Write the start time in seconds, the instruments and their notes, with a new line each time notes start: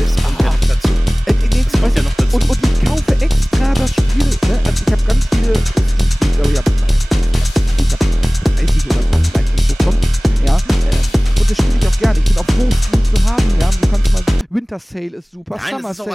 0.06 closed hi-hat, ride
0.17 analog synth bass E1, snare, open hi-hat
0.29 closed hi-hat
0.40 kick, closed hi-hat, ride
0.51 snare, closed hi-hat
0.62 analog synth bass E1, open hi-hat, ride
0.73 closed hi-hat
0.84 kick, snare, closed hi-hat, ride
0.96 closed hi-hat
1.07 analog synth bass E1, open hi-hat, ride
1.18 closed hi-hat
1.29 kick, closed hi-hat, ride
1.41 closed hi-hat
1.51 analog synth bass E1, open hi-hat, ride
1.63 closed hi-hat
1.73 kick, snare, closed hi-hat, ride
1.85 closed hi-hat, ride
1.96 analog synth bass E1, open hi-hat, ride
2.08 snare, closed hi-hat
2.19 kick, closed hi-hat, ride, shaker
2.30 closed hi-hat, shaker
2.41 analog synth bass E1, open hi-hat, ride
2.53 closed hi-hat, shaker
2.63 kick, snare, closed hi-hat, ride, shaker
2.74 closed hi-hat, ride, shaker
2.86 analog synth bass E1, open hi-hat, ride
2.97 closed hi-hat, shaker
3.08 kick, closed hi-hat, ride, shaker
3.20 closed hi-hat, shaker
3.31 analog synth bass D1, open hi-hat, ride
3.42 closed hi-hat, ride, shaker
3.53 kick, snare, closed hi-hat, ride, shaker
3.64 closed hi-hat, ride, shaker
3.75 analog synth bass E1, snare, open hi-hat
3.87 closed hi-hat, shaker
3.98 kick, closed hi-hat, ride, shaker
4.09 snare, closed hi-hat, shaker
4.20 analog synth bass E1, open hi-hat, ride
4.32 closed hi-hat, shaker
4.43 kick, snare, closed hi-hat, ride, shaker
4.54 closed hi-hat, shaker
4.65 analog synth bass E1, open hi-hat, ride
4.76 closed hi-hat, shaker
4.87 kick, closed hi-hat, ride, shaker
4.99 closed hi-hat, shaker
5.10 analog synth bass D1, open hi-hat, ride
5.21 closed hi-hat, shaker
5.32 kick, snare, closed hi-hat, ride, shaker
5.43 closed hi-hat, ride, shaker
5.55 analog synth bass E1, open hi-hat, ride
5.66 snare, closed hi-hat, shaker
5.77 kick, closed hi-hat, ride, shaker
5.88 closed hi-hat, shaker
5.99 analog synth bass E1, open hi-hat, ride
6.11 closed hi-hat, shaker
6.22 kick, snare, closed hi-hat, ride, shaker
6.33 closed hi-hat, ride, shaker
6.44 analog synth bass E1, open hi-hat, ride
6.55 closed hi-hat, shaker
6.66 kick, closed hi-hat, ride, shaker
6.78 closed hi-hat, shaker
6.89 analog synth bass D1, open hi-hat, ride
7.00 closed hi-hat, ride, shaker
7.11 kick, snare, closed hi-hat, ride, shaker
7.23 closed hi-hat, ride, shaker
7.34 analog synth bass E1, snare, open hi-hat
7.45 closed hi-hat, shaker
7.56 kick, closed hi-hat, ride, shaker
7.67 snare, closed hi-hat, shaker
7.79 analog synth bass E1, open hi-hat, ride
7.90 closed hi-hat, shaker
8.01 kick, snare, closed hi-hat, ride, shaker
8.12 closed hi-hat, shaker
8.23 analog synth bass E1, open hi-hat, ride
8.35 closed hi-hat, shaker
8.46 kick, closed hi-hat, ride, shaker
8.57 closed hi-hat, shaker
8.68 analog synth bass D1, open hi-hat, ride
8.79 closed hi-hat, shaker
8.90 kick, snare, closed hi-hat, ride, shaker
9.01 closed hi-hat, ride, shaker
9.13 analog synth bass E2, open hi-hat, ride
9.24 snare, closed hi-hat, shaker
9.35 kick, closed hi-hat, ride, shaker
9.47 closed hi-hat, shaker
9.58 analog synth bass E1, open hi-hat, ride
9.69 closed hi-hat, shaker
9.79 kick, snare, closed hi-hat, ride, shaker
9.91 closed hi-hat, ride, shaker
10.02 analog synth bass E1, open hi-hat, ride
10.14 closed hi-hat, shaker
10.25 kick, closed hi-hat, ride, shaker
10.36 closed hi-hat, shaker
10.47 analog synth bass D1, open hi-hat, ride
10.58 closed hi-hat, ride, shaker
10.70 kick, snare, closed hi-hat, ride, shaker
10.80 closed hi-hat, ride, shaker
10.91 analog synth bass E1, snare, open hi-hat
11.03 closed hi-hat, shaker
11.14 kick, closed hi-hat, ride, shaker
11.25 snare, closed hi-hat, shaker
11.36 analog synth bass E1, open hi-hat, ride
11.48 closed hi-hat, shaker
11.59 kick, snare, closed hi-hat, ride, shaker
11.70 closed hi-hat, shaker
11.81 analog synth bass E1, open hi-hat, ride
11.93 closed hi-hat, shaker
12.04 kick, closed hi-hat, ride, shaker
12.15 closed hi-hat, shaker
12.26 analog synth bass D1, open hi-hat, ride
12.38 closed hi-hat, shaker
12.49 kick, snare, closed hi-hat, ride, shaker
12.60 closed hi-hat, ride, shaker
12.71 analog synth bass E1, open hi-hat, ride
12.82 snare, closed hi-hat, shaker
12.93 kick, closed hi-hat, ride, shaker
13.05 closed hi-hat, shaker
13.15 analog synth bass E1, open hi-hat, ride
13.27 closed hi-hat, shaker
13.38 kick, snare, closed hi-hat, ride, shaker
13.50 closed hi-hat, ride, shaker
13.60 analog synth bass E1, open hi-hat, ride
13.72 closed hi-hat, shaker
13.83 kick, closed hi-hat, ride, shaker
13.94 closed hi-hat, shaker
14.04 analog synth bass D1, open hi-hat, ride
14.17 closed hi-hat, ride, shaker
14.27 kick, snare, closed hi-hat, ride, shaker